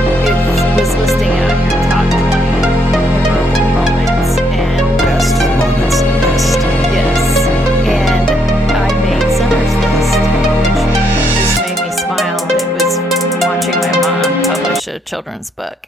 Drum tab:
HH |--------------------------------|--------------------------------|--------------------------------|--------------------------------|

HH |--------------------------------|--------------------------------|--------------------------------|x-x-x---x---x---x---x---x-x---xx|

HH |x-x-x---x---x---x---x---x-x---x-|